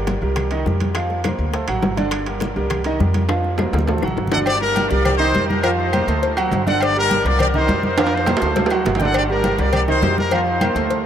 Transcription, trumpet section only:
4.31 A4 F#5
4.46 G4 D5
4.61 D4 A#4
4.89 F4 D5
5.05 G4 D5
5.17 D#4 C5
5.47 D4 A#4
5.62 F4 A#4
5.78 D#4 C5
6.67 A4 F#5
6.83 G4 D5
6.98 D4 A#4
7.26 F4 D5
7.41 G4 D5
7.56 D#4 C5
7.84 D#4 C5
8.01 F4 A#4
8.15 D#4 C5
8.96 G5
9.01 A4 F#5
9.17 G4 D5
9.30 D4 A#4
9.59 F4 D5
9.74 G4 D5
9.88 D#4 C5
10.18 D4 A#4
10.33 F4 A#4
10.46 D#4 C5

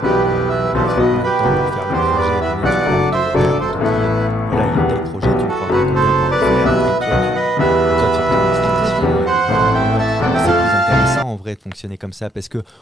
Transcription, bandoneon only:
0.03 G4 B4
0.25 G4 B4
0.49 B4 E5
0.74 A4 C5
0.87 B4 D5
0.99 B4 D#5
1.23 G4 B4
1.70 G4 B4
1.93 G4 C5
2.16 B4 D5
2.41 B4 E5
2.65 D5 F#5
3.12 C5 E5
3.36 A4 D5
3.60 A4 C5
3.83 E4 B4
5.48 F#4 A4
5.72 F#4 B4
5.95 A4 C5
6.31 B4 D5
6.65 B4 E5
7.01 D#5 F#5
7.35 B4 D#5
7.59 B4 E5
9.26 C5 F#5
9.74 E5 G5
9.99 E5 A5
10.22 D5 F#5
10.34 E5 G5
10.47 F5 A5
11.16 D5 F5

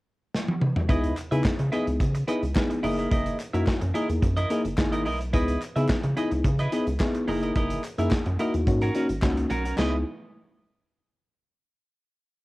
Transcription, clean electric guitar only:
0.89 E4 B4 D#5
1.17 muted clean electric guitar stroke
1.31 E4 B4 E5
1.59 muted clean electric guitar stroke
1.72 E4 B4 D#5
1.87 muted clean electric guitar stroke
2.00 muted clean electric guitar stroke
2.15 muted clean electric guitar stroke
2.28 E4 B4 D#5
2.42 muted clean electric guitar stroke
2.56 muted clean electric guitar stroke
2.70 muted clean electric guitar stroke
2.83 E4 A#4 D#5
2.98 E4 A#4 D#5
3.11 E4 A#4 D#5
3.39 muted clean electric guitar stroke
3.53 E4 A#4 E5
3.81 muted clean electric guitar stroke
3.94 E4 A#4 D#5
4.09 muted clean electric guitar stroke
4.22 muted clean electric guitar stroke
4.37 E4 A#4 D#5
4.50 E4 A#4 D#5
4.65 muted clean electric guitar stroke
4.78 muted clean electric guitar stroke
4.92 E4 A#4 D#5
5.05 E4 A#4 D#5
5.20 muted clean electric guitar stroke
5.33 E4 B4 D#5
5.61 muted clean electric guitar stroke
5.76 E4 B4 E5
6.04 muted clean electric guitar stroke
6.17 E4 B4 D#5
6.32 muted clean electric guitar stroke
6.45 muted clean electric guitar stroke
6.59 E4 B4 D#5
6.72 E4 B4 D#5
6.87 muted clean electric guitar stroke
7.00 muted clean electric guitar stroke
7.15 muted clean electric guitar stroke
7.28 E4 A#4 D#5
7.43 E4 A#4 D#5
7.56 E4 A#4 D#5
7.84 muted clean electric guitar stroke
7.98 E4 A#4 E5
8.26 muted clean electric guitar stroke
8.39 E4 A#4 D#5
8.67 muted clean electric guitar stroke
8.82 C#4 F#4 A#4
8.95 C#4 F#4 A#4
9.22 muted clean electric guitar stroke
9.37 muted clean electric guitar stroke
9.50 C#4 F#4 A#4
9.65 C#4 F#4 A#4
9.78 E4 B4 D#5

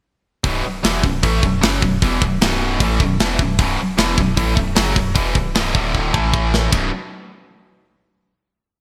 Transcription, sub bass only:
0.44 B0
0.64 B0
0.84 E1
1.03 B0
1.23 A1
1.43 B0
1.63 F#1
1.82 B0
2.02 E1
2.21 B0
2.42 B0
2.80 A1
3.00 B0
3.20 E1
3.39 B0
3.59 B0
3.78 B0
3.98 E1
4.18 B0
4.37 A1
4.57 B0
4.78 F#1
4.96 B0
5.15 E1
5.35 B0
5.55 B0
5.75 D1
6.14 A1
6.72 B0

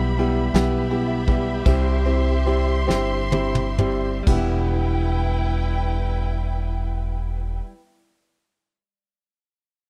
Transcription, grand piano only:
0.18 B3 E4 G4
0.54 B3 E4 G4
0.90 B3 E4 G4
1.28 B3 E4 G4
1.66 C4 E4 G4
2.06 C4 E4 G4
2.46 C4 E4 G4
2.87 C4 E4 G4
3.32 C4 E4 G4
3.79 C4 E4 G4
4.27 B3 E4 G4

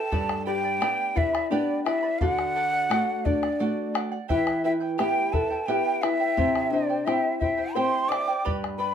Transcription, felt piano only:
Already playing: A4
0.47 G4
1.15 E4
1.50 D4
1.86 E4
2.22 F#4
3.26 D4
4.30 E4
4.65 E4
4.99 G4
5.34 A4
5.69 G4
6.04 E4
6.71 D4
7.06 E4
7.42 E4
7.75 C5
8.09 D5
8.78 B4

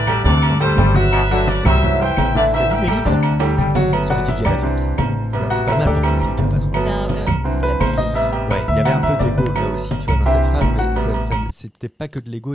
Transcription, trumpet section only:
Already playing: B4 D5
0.25 A4 D5
0.61 A4 C5
0.95 B4 E5
1.49 B4 D5
1.66 C5 E5
2.01 E5 G5
2.36 B4 D5
2.54 C5 E5
2.72 E5 G5

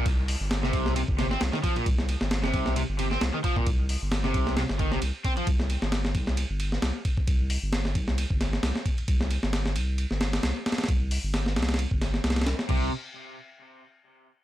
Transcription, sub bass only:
0.06 C2
0.40 G1
0.74 C2
1.08 G1
1.41 C2
1.86 C2
2.21 G1
2.54 C2
2.89 G1
3.21 C2
3.67 C2
4.02 G1
4.34 C2
4.70 G1
5.02 C2
5.47 C2
5.82 G1
6.15 C2
6.50 G1
6.83 C2
7.28 C2
7.63 G1
7.95 C2
8.30 G1
8.63 C2
9.08 C2
9.43 G1
9.76 C2
10.11 G1
10.43 C2
10.88 C2
11.24 G1
11.56 C2
11.91 G1
12.24 C2
12.69 C2

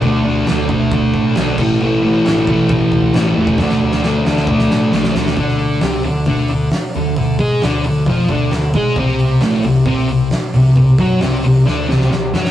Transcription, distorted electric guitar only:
0.02 D3 A3
0.07 D4
0.25 D4
0.29 A3
0.46 D3 A3 D4
0.69 D4
0.73 A3
1.36 D3 A3
1.41 D4
1.58 E3 A3
1.62 A2
1.81 A2 E3 A3
2.03 A3
2.07 E3
2.25 A2 E3
2.29 A3
2.47 A3
2.51 E3
3.13 A2 E3
3.17 A3
3.36 A3
3.40 E3
3.59 D3 A3 D4
3.81 A3 D4
4.03 D3 A3 D4
4.25 A3 D4
4.93 D3 A3
4.97 D4
5.14 D4
5.18 A3
5.37 D3 D4
5.82 C3 C4
6.05 D3
6.27 D3 D4
6.50 D3
6.96 D3
7.17 D3
7.39 G#3 G#4
7.63 D3 D4
7.85 D3
8.08 F3 F4
8.30 D3 D4
8.53 D3
8.75 G#3 G#4
8.98 C3 C4
9.42 A2 A3
9.65 C3
9.86 C3 C4
10.09 C3
10.54 C3
10.77 C3
10.99 F#3 F#4
11.22 C3 C4
11.45 C3
11.66 D3 D4
11.88 C3 C4
12.11 C3
12.34 F#3 F#4

